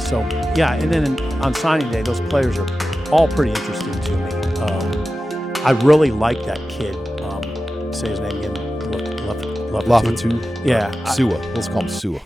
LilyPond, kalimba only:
\new Staff \with { instrumentName = "Kalimba" } { \time 4/4 \key f \lydian \tempo 4 = 120 c'16 r16 a'16 r16 c'16 c'16 r16 a'16 r16 c'16 c'16 r16 a'16 r16 c'16 c'16 | r16 aes'16 r16 c'16 c'16 r16 aes'16 r16 c'16 c'16 r16 aes'16 r16 c'16 c'16 r16 | aes'16 r16 c'16 c'16 r16 aes'16 r16 c'16 c'16 r16 f'16 r16 g'16 g''16 r16 c'16 | c'16 r16 a'16 r16 c'16 c'16 r16 a'16 r16 c'16 c'16 r16 a'16 r16 c'16 c'16 |
r16 a'16 r16 c'16 c'16 r16 a'16 r16 c'16 c'16 r16 a'16 r16 c'16 c'16 r16 | aes'16 r16 c'16 c'16 r16 aes'16 r16 c'16 c'16 r16 aes'16 r16 c'16 c'16 r16 aes'16 | }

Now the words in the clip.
So yeah, and then in, on signing day, those players are all pretty interesting to me. Um, I really like that kid. Um, say his name again. Lef, Lef, Lefatu. Lafatu, Yeah. Sua. Let's call him Sua.